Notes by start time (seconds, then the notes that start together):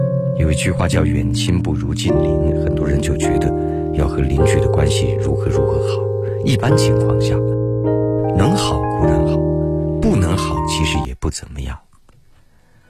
Already playing: C3 C#3 F3 C5 C#5
0.92 A#2 G#3 D4
2.07 D#2 D#3 D#4 F4 F#4 D5
2.15 G4
3.22 D#4 F4 G4 F5
4.38 G#2 G4 G#4 A#4 C5
5.53 G4 G#4 A#4 C5
6.69 A#1 A#2 D#4 G#4 A#4 C5
7.84 D#4 G#4 A#4 D#5
8.24 G5
8.45 G#5
8.64 C6
8.83 G#5
9.02 D#2 D#3 D#4 F4 G4 D5
10.18 D6
10.37 C6
10.57 A#5
10.95 G5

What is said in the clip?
有一句话叫‘远亲不如近邻’，很多人就觉得要和邻居的关系如何如何好。一般情况下，能好固然好，不能好其实也不怎么样。